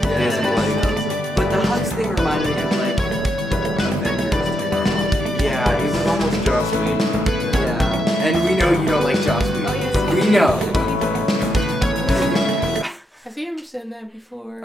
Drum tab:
CC |----------------|----------------|----------------|x---------------|
HH |xxxx-xxxxxxx-xxx|xxxx-xxxxxxx-xxx|xxxx-xxxxxxx----|-xxx-xxxxxxx-xox|
SD |----o-------o---|----o-------o---|----o-------oooo|----o-------o---|
BD |o-----o---o-----|o-----o-o-o-----|o-----o-o-o-----|o-----o-o-o-----|

CC |----------------|----------------|
HH |xxxx-xxxxxxx-xox|xxxx-xxxxxxx-xox|
SD |----o-------o---|----o-------o---|
BD |o-----o---o-----|o-----o-o-o-----|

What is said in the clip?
And he has a Yes. bloody nose, and But the I thought it was Hux good. thing reminded me of like Avengers type comedy. Yeah, it was almost Joss Whedon. And Yeah, and we know No. you don't like Joss Whedon. Oh yes, we do. know. We do. You know, Have you ever said that before?